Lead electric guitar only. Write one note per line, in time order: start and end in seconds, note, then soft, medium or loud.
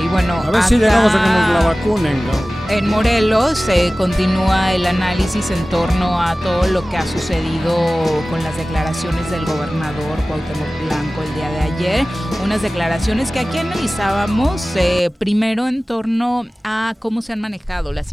0.00 0.18 D5 medium
0.18 0.53 E5 medium
0.54 0.63 D5 medium
0.89 1.25 B4 medium
1.25 1.60 A4 medium
1.60 2.34 B4 medium
2.33 2.66 D5 medium
2.67 3.02 E5 medium
3.03 3.72 E5 medium
3.73 4.08 E5 medium
4.09 4.45 D5 medium
4.46 4.52 D5 medium
4.52 4.60 E5 medium
4.60 4.99 D5 medium
4.99 5.19 B4 medium
5.19 5.90 C#5 medium
5.90 6.93 D5 medium
7.68 8.03 B4 medium
8.04 8.71 B4 medium
8.74 9.10 D5 medium
9.10 9.78 E5 medium
10.54 10.89 B4 medium
10.91 11.60 B4 medium
11.62 11.94 B4 medium
11.95 12.63 D5 medium
13.38 13.43 E5 medium
13.44 13.51 D5 medium
13.51 13.71 E5 medium
13.72 14.40 E5 medium
14.79 14.99 D5 medium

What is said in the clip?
Y bueno, a ver si llegamos a que nos la vacunen. En Morelos se continúa el análisis en torno a todo lo que ha sucedido con las declaraciones del gobernador Cuauhtémoc Blanco el día de ayer. Unas declaraciones que aquí analizábamos eh, primero en torno a cómo se han manejado las